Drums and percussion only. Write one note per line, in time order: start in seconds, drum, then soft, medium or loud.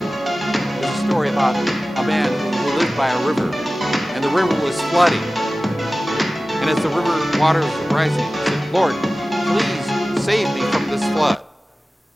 0.13 shaker medium
0.26 open hi-hat medium
0.26 shaker soft
0.41 shaker medium
0.54 kick loud
0.54 clap medium
0.54 clap loud
0.54 closed hi-hat medium
0.54 shaker medium
0.69 shaker medium
0.83 open hi-hat medium
0.83 shaker medium
0.98 shaker medium
1.11 kick loud
1.11 closed hi-hat medium
1.11 shaker medium
1.26 shaker medium
1.40 open hi-hat medium
1.40 shaker medium
1.55 shaker medium
1.68 kick loud
1.68 clap loud
1.68 closed hi-hat medium
1.68 shaker medium
1.83 shaker soft
1.96 open hi-hat medium
1.96 shaker medium
2.11 shaker medium
2.24 kick loud
2.24 closed hi-hat medium
2.24 shaker medium
2.39 shaker medium
2.53 open hi-hat medium
2.53 shaker medium
2.68 shaker medium
2.81 kick loud
2.81 clap medium
2.81 clap loud
2.81 closed hi-hat medium
2.81 shaker medium
2.96 shaker medium
3.09 open hi-hat medium
3.09 shaker medium
3.24 shaker medium
3.37 kick loud
3.37 closed hi-hat medium
3.37 shaker medium
3.52 shaker medium
3.66 open hi-hat medium
3.66 shaker medium
3.81 shaker medium
3.94 kick loud
3.94 clap medium
3.94 clap loud
3.94 closed hi-hat medium
3.94 shaker medium
4.09 shaker medium
4.22 open hi-hat medium
4.22 shaker medium
4.37 shaker medium
4.51 kick loud
4.51 closed hi-hat medium
4.51 shaker medium
4.66 shaker medium
4.79 open hi-hat medium
4.79 shaker medium
4.94 shaker medium
5.07 kick loud
5.07 clap medium
5.07 clap loud
5.07 closed hi-hat medium
5.07 shaker medium
5.22 shaker medium
5.36 open hi-hat medium
5.36 shaker medium
5.51 shaker medium
5.64 kick loud
5.64 closed hi-hat medium
5.64 shaker medium
5.79 shaker medium
5.92 open hi-hat medium
5.92 shaker medium
6.07 shaker medium
6.21 kick loud
6.21 clap medium
6.21 clap loud
6.21 closed hi-hat medium
6.21 shaker medium
6.36 shaker medium
6.49 open hi-hat medium
6.49 shaker medium
6.64 shaker loud
6.77 kick loud
6.77 closed hi-hat medium
6.77 shaker medium
6.92 shaker medium
7.06 open hi-hat medium
7.06 shaker medium
7.21 shaker medium
7.34 kick loud
7.34 clap medium
7.34 clap loud
7.34 closed hi-hat medium
7.34 shaker medium
7.49 shaker medium
7.62 open hi-hat medium
7.62 shaker medium
7.77 shaker medium
7.90 kick loud
7.90 closed hi-hat medium
7.90 shaker medium
8.05 shaker medium
8.19 open hi-hat medium
8.19 shaker medium
8.34 shaker medium
8.47 kick loud
8.47 clap medium
8.47 clap loud
8.47 closed hi-hat medium
8.47 shaker medium
8.62 shaker medium
8.75 open hi-hat medium
8.75 shaker medium
8.90 shaker medium
9.04 kick loud
9.04 closed hi-hat medium
9.04 shaker medium
9.19 shaker medium
9.32 open hi-hat medium
9.32 shaker medium
9.47 shaker medium
9.60 kick loud
9.60 clap medium
9.60 clap loud
9.60 closed hi-hat medium
9.60 shaker medium
9.75 shaker medium
9.89 open hi-hat medium
9.89 shaker medium
10.03 shaker medium
10.17 kick loud
10.17 closed hi-hat medium
10.17 shaker medium
10.32 shaker medium
10.45 open hi-hat medium
10.45 shaker medium
10.60 shaker medium
10.73 kick loud
10.73 clap loud
10.73 closed hi-hat medium
10.73 shaker medium
10.89 shaker soft
11.02 open hi-hat medium
11.02 shaker medium
11.16 shaker loud
11.30 kick loud
11.30 closed hi-hat medium
11.30 shaker medium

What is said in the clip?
There's a story about a man who, who lived by a river, and the river was flooding. And as the river waters were rising, he said, Lord, please save me from this flood.